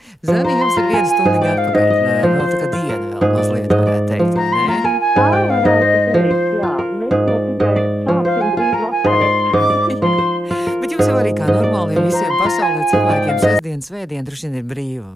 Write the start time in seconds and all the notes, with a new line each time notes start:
0.28 F3
0.44 C5 A#5
0.61 C6
0.77 F4 A#5
0.93 A#4 G#5
1.09 G#5
1.25 G#2 G#4
1.42 D5 G5
1.58 F5
1.74 G#2 D#5
1.90 D#5
2.23 F3 C5
2.40 C5
2.73 F4
2.89 A#4
3.21 G#2 G#4
3.38 D5
3.70 G#2 D#5
3.87 D5
4.19 F3
4.36 C5 A#5
4.53 C6
4.68 F4 A#5
4.84 A#4 G#5
5.00 G#5
5.16 G#2
5.33 D5 G5
5.50 F5
5.65 G#2 D#5
5.81 C5
6.14 F3 C5
6.31 C5
6.63 F4
6.79 A#4
7.11 G#2 G#4
7.28 D5
7.60 G#2 D#5
7.76 D5
8.08 F3
8.25 C5 F5
8.41 G#5
8.57 F4 G#5
8.72 A#4 A#5
8.91 G#5
9.04 G#2 G#4 C6
9.21 D5
9.53 G#2 D#5 D6
9.70 D5
10.02 F3 C6
10.18 C5
10.51 F4
10.67 A#4
10.99 G#2 G#4
11.48 G#2 D#5
11.64 D5
11.96 F3
12.12 C5 A#5
12.30 C6
12.45 F4 A#5
12.62 G#5
12.79 G#5
12.93 G#2 G#4
13.10 D5 G5
13.29 F5
13.42 G#2 D#5